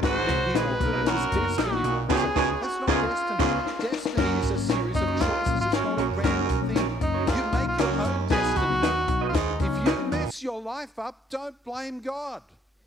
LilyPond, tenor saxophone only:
\new Staff \with { instrumentName = "Tenor saxophone" } { \time 4/4 \key fis \major \tempo 4 = 116 bis'4 b'4 ais'4 fis'8. r16 | gis'4 fis'8 eis'2 r8 | r4. dis'8 eis'8. eis'16 cis'8. r16 | r4. dis'8 eis'8. eis'16 cis'8. r16 |
gis'8 fis'4~ fis'16. eis'32 dis'8 cis'4 r8 | }